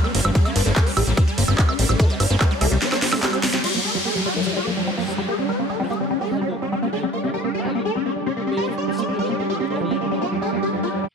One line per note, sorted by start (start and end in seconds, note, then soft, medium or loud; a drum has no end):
0.00 3.63 G3 medium
0.04 0.08 G3 loud
0.04 0.10 D4 medium
0.04 high woodblock soft
0.15 0.21 G1 loud
0.15 0.20 A#3 medium
0.15 0.21 D4 medium
0.15 open hi-hat loud
0.15 ride medium
0.25 0.31 G1 medium
0.25 0.30 G3 medium
0.25 0.31 D4 medium
0.25 closed hi-hat medium
0.25 high woodblock medium
0.35 0.38 G3 loud
0.35 0.41 A4 loud
0.35 kick loud
0.35 closed hi-hat medium
0.35 ride medium
0.45 0.51 A#3 medium
0.45 0.51 D4 medium
0.45 closed hi-hat soft
0.45 high woodblock soft
0.56 0.62 G1 loud
0.56 0.61 G3 medium
0.56 0.62 C5 medium
0.56 open hi-hat loud
0.56 ride medium
0.66 0.72 G1 medium
0.66 0.69 G3 loud
0.66 0.72 D4 medium
0.66 closed hi-hat medium
0.76 0.82 A#3 medium
0.76 0.82 A#4 medium
0.76 kick loud
0.76 clap loud
0.76 closed hi-hat medium
0.76 ride medium
0.76 high woodblock soft
0.87 0.92 G3 medium
0.87 0.92 D4 medium
0.87 open hi-hat medium
0.97 1.03 A1 loud
0.97 1.00 G3 loud
0.97 1.03 A4 medium
0.97 open hi-hat loud
0.97 ride medium
0.97 high woodblock medium
1.07 1.13 A1 medium
1.07 1.12 A#3 medium
1.07 1.13 D4 medium
1.07 closed hi-hat medium
1.17 1.23 G3 medium
1.17 1.23 D4 medium
1.17 kick loud
1.17 closed hi-hat medium
1.17 ride medium
1.17 high woodblock soft
1.28 1.31 G3 loud
1.28 1.34 A4 loud
1.28 closed hi-hat soft
1.38 1.44 G1 medium
1.38 1.43 A#3 medium
1.38 1.44 D4 medium
1.38 open hi-hat loud
1.38 ride medium
1.48 1.54 G1 medium
1.48 1.54 G3 medium
1.48 1.54 D4 medium
1.48 closed hi-hat medium
1.48 high woodblock soft
1.58 1.62 G3 loud
1.58 kick loud
1.58 clap loud
1.58 closed hi-hat medium
1.58 ride medium
1.69 1.74 A#3 medium
1.69 1.75 D4 medium
1.69 high woodblock medium
1.79 1.85 A1 loud
1.79 1.84 G3 medium
1.79 1.85 D4 medium
1.79 open hi-hat loud
1.79 ride medium
1.89 1.95 A1 medium
1.89 1.92 G3 loud
1.89 1.95 D4 medium
1.89 closed hi-hat medium
1.89 high woodblock soft
2.00 2.05 A#3 medium
2.00 2.05 A#4 loud
2.00 kick loud
2.00 closed hi-hat medium
2.00 ride medium
2.10 2.15 G3 medium
2.10 2.16 D4 medium
2.10 closed hi-hat soft
2.20 2.26 G1 loud
2.20 2.23 G3 loud
2.20 2.26 D5 medium
2.20 open hi-hat loud
2.20 ride medium
2.20 high woodblock soft
2.30 2.37 G1 medium
2.30 2.36 A#3 medium
2.30 2.36 D4 medium
2.30 closed hi-hat medium
2.41 2.46 G3 medium
2.41 2.47 C5 medium
2.41 kick loud
2.41 clap loud
2.41 closed hi-hat medium
2.41 ride medium
2.41 high woodblock medium
2.51 2.54 G3 loud
2.51 2.57 D4 medium
2.51 closed hi-hat soft
2.61 2.67 C2 loud
2.61 2.67 A#3 medium
2.61 2.67 A#4 loud
2.61 open hi-hat loud
2.61 ride medium
2.61 high woodblock soft
2.71 2.78 C2 medium
2.71 2.77 G3 medium
2.71 2.77 D4 medium
2.71 closed hi-hat medium
2.82 2.85 G3 loud
2.82 2.88 D4 medium
2.82 snare medium
2.82 closed hi-hat medium
2.82 ride medium
2.92 2.97 A#3 medium
2.92 2.98 D5 loud
2.92 snare medium
2.92 closed hi-hat soft
2.92 high woodblock soft
3.02 3.08 G3 medium
3.02 3.08 D4 medium
3.02 snare medium
3.02 open hi-hat loud
3.02 ride medium
3.13 3.21 A3 medium
3.13 3.18 D4 medium
3.13 snare medium
3.13 open hi-hat medium
3.13 high woodblock medium
3.23 3.31 G4 medium
3.23 snare medium
3.23 clap loud
3.23 closed hi-hat medium
3.23 ride medium
3.33 3.39 D4 medium
3.33 3.38 G4 medium
3.33 closed hi-hat soft
3.33 high woodblock soft
3.43 3.49 G3 medium
3.43 3.49 D4 medium
3.43 snare loud
3.43 open hi-hat loud
3.43 ride medium
3.54 3.59 G3 medium
3.54 3.60 D4 medium
3.54 snare medium
3.54 closed hi-hat medium
3.64 3.67 G3 loud
3.64 11.09 G3 medium
3.64 11.09 D4 medium
3.64 3.70 G4 loud
3.64 crash medium
3.64 downlifter medium
3.74 3.80 G3 medium
3.74 3.80 A#3 medium
3.85 3.90 G3 medium
3.85 3.90 A#4 medium
3.95 3.98 G3 loud
3.95 4.01 G3 medium
4.05 4.10 A#3 medium
4.05 4.11 A4 medium
4.14 4.21 G3 medium
4.14 11.09 G4 medium
4.14 10.85 G5 medium
4.26 4.29 G3 loud
4.26 4.31 G4 medium
4.36 4.42 G3 medium
4.36 4.41 A#3 medium
4.46 4.52 G3 medium
4.46 4.51 G3 medium
4.56 4.60 G3 loud
4.56 4.62 G4 medium
4.56 11.09 D6 medium
4.67 4.73 G3 medium
4.67 4.72 A#3 medium
4.77 4.83 G3 medium
4.77 4.82 G3 medium
4.87 4.90 G3 loud
4.97 5.03 G3 medium
4.97 5.03 A#3 medium
5.08 5.13 G3 medium
5.08 5.14 G3 medium
5.18 5.24 G3 medium
5.18 5.21 G3 loud
5.28 5.34 A#3 medium
5.28 5.34 A4 loud
5.39 5.44 G3 medium
5.39 5.44 D4 medium
5.49 5.52 G3 loud
5.49 5.55 C5 medium
5.59 5.64 A#3 medium
5.59 5.65 D4 medium
5.69 5.75 G3 medium
5.69 5.75 A#4 medium
5.80 5.83 G3 loud
5.80 5.86 D4 medium
5.90 5.95 A#3 medium
5.90 5.96 A4 medium
6.00 6.06 G3 medium
6.00 6.06 D4 medium
6.10 6.14 G3 loud
6.10 6.16 D4 medium
6.21 6.26 A#3 medium
6.21 6.27 A4 loud
6.31 6.36 G3 medium
6.31 6.37 D4 medium
6.41 6.45 G3 loud
6.41 6.47 D4 medium
6.52 6.57 A#3 medium
6.62 6.67 G3 medium
6.62 6.68 D4 medium
6.72 6.75 G3 loud
6.72 6.78 D4 medium
6.82 6.88 A#3 medium
6.82 6.88 D4 medium
6.93 6.98 G3 medium
6.93 6.99 A#4 loud
7.03 7.06 G3 loud
7.03 7.09 D4 medium
7.13 7.19 A#3 medium
7.13 7.19 D5 medium
7.24 7.29 G3 medium
7.24 7.29 D4 medium
7.34 7.37 G3 medium
7.34 7.40 C5 medium
7.44 7.49 A#3 medium
7.44 7.50 D4 medium
7.54 7.60 G3 medium
7.54 7.60 A#4 medium
7.65 7.68 G3 loud
7.65 7.71 D4 medium
7.75 7.80 A#3 medium
7.75 7.81 D4 medium
7.85 7.91 G3 medium
7.85 7.91 A#4 loud
7.95 7.99 G3 loud
7.95 8.01 D4 medium
8.06 8.11 A#3 medium
8.06 8.12 D4 medium
8.16 8.21 G3 medium
8.26 8.29 G3 loud
8.26 8.32 D4 medium
8.37 8.42 A#3 medium
8.37 8.42 D4 medium
8.47 8.52 G3 medium
8.47 8.53 D4 medium
8.57 8.60 G3 loud
8.57 8.63 C5 loud
8.67 8.73 A#3 medium
8.67 8.73 D4 medium
8.78 8.83 G3 medium
8.78 8.84 D#5 medium
8.88 8.91 G3 loud
8.88 8.94 D4 medium
8.98 9.04 A#3 medium
8.98 9.04 D5 medium
9.08 9.14 G3 medium
9.08 9.14 D4 medium
9.19 9.22 G3 loud
9.19 9.25 C5 medium
9.29 9.34 A#3 medium
9.29 9.35 D4 medium
9.39 9.45 G3 medium
9.39 9.45 D4 medium
9.50 9.53 G3 loud
9.50 9.55 A4 medium
9.60 9.66 D4 medium
9.60 9.65 G4 medium
9.70 9.75 A3 medium
9.70 9.76 D4 medium
9.80 9.88 F3 loud
9.91 9.94 A#3 medium
9.91 9.97 D4 medium
10.01 10.06 A#3 medium
10.01 10.07 D4 medium
10.11 10.19 G3 loud
10.11 10.17 D4 medium
10.21 10.27 A#3 medium
10.21 10.27 G4 loud
10.32 10.37 G3 medium
10.32 10.38 G3 medium
10.42 10.45 G3 loud
10.42 10.48 A#4 medium
10.52 10.58 G3 medium
10.52 10.58 A#3 medium
10.63 10.68 G3 medium
10.63 10.68 A4 medium
10.72 10.79 G3 medium
10.72 10.76 G3 loud
10.72 11.09 F5 medium
10.83 10.88 A#3 medium
10.83 10.89 G4 medium
10.93 10.99 G3 medium
11.04 11.07 G3 loud
11.04 11.09 G3 medium